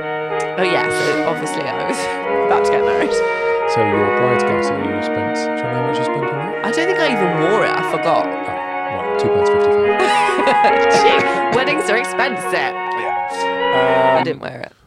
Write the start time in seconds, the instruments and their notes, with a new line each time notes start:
Already playing: viola D#3, cello A#4
0.02 violin A#4 F#5
0.29 cello G#4, violin A#4 F#5
0.57 viola D#3, cello F#4, violin A#4 F#5
0.86 violin A#4 F#5
1.13 cello D#4, violin A#4 F#5
1.28 cello B3
1.41 viola F#3, cello C#4, violin A#4 F#5
1.70 violin A#4 F#5
1.97 violin A#4 F#5
2.24 viola G#3, violin B4 F5
2.52 violin B4 F5
2.80 violin B4 F5
3.07 viola F#3, violin A#4 D#5, cello A#4
3.65 cello G#4
3.91 viola G#3, cello F#4, violin B4 D#5
4.35 violin F5
4.50 cello F4
4.65 cello C#4
4.77 viola A#3, cello D#4, violin A#4 F#5
5.64 viola B3, violin A#4 F5
5.79 cello D4
5.92 viola A#3, cello D#4
6.08 cello F4
6.22 viola D4, cello F#4
6.37 cello G#4
6.50 viola D#3, violin A#4 F#5, cello A#4
6.65 violin D#5
6.79 violin F#5
6.93 violin A#5
7.07 cello G#4, violin F#5
7.20 violin D#5
7.35 cello F#4, violin A#4
7.48 violin D#5
7.62 violin F#5
7.75 violin A#5
7.90 cello D#4, violin F#5
8.03 violin D#5
8.18 viola F#3, cello C#4, violin A#4
8.31 violin C#5
8.45 violin F#5
8.59 violin A#5
8.72 violin F#5
8.86 violin C#5
9.00 viola G#3, violin B4 F5
9.15 violin F5
9.28 violin G#5
9.42 violin B5
9.57 violin G#5
9.71 violin F5
9.84 viola B3, cello G#4, violin D#5 G#5
9.99 violin G#5
10.12 violin B5
10.26 cello F#4, violin D#6
10.39 cello G#4, violin B5
10.55 violin G#5
10.69 viola C#4, cello A#4, violin C#5
10.83 violin F5
10.98 cello G#4, violin G#5
11.11 cello F#4, violin C#6
11.26 cello F4, violin G#5
11.41 violin F5
11.56 viola F#3, cello F#4, violin A#4 F#5
11.71 violin C#5
11.86 violin F#5
12.01 violin A#5
12.15 violin F#5
12.29 violin C#5
12.44 violin A#4 C#6
12.60 violin C#5
12.74 violin F#5 A#5
12.88 violin A#5
13.03 violin F#5 G#5
13.16 violin C#5
13.31 cello F#2, viola C#4, violin A#4 A#5
13.60 violin B4 B5
13.88 violin A#4 A#5
14.16 cello A#2, viola C#4, violin F#4 F#5